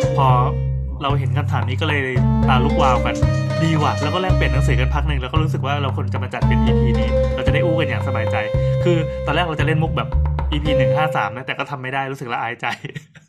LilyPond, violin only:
\new Staff \with { instrumentName = "Violin" } { \time 4/4 \key c \minor \tempo 4 = 113 bes'8 bes'8 r2. | a'4 c''4 ees''8 ees''8 ees''4 | ees''4 r2. | a'8 bes'8 c''4 c''2~ |
c''2. r4 | c''8 r2. r8 | }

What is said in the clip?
พอเราเห็นคำถามนี้ก็เลยตาลุกวาวกัน ดีว่ะ แล้วก็แลกเปลี่ยนหนังสือกันพักหนึ่งแล้วก็รู้สึกว่าเราควรจะมาจัดเป็น EP นี้ เราจะได้อู้กันอย่างสบายใจ คือตอนแรกเราจะเล่นมุกแบบ EP หนึ่งห้าสามนะแต่ก็ทำไม่ได้รู้สึกละอายใจ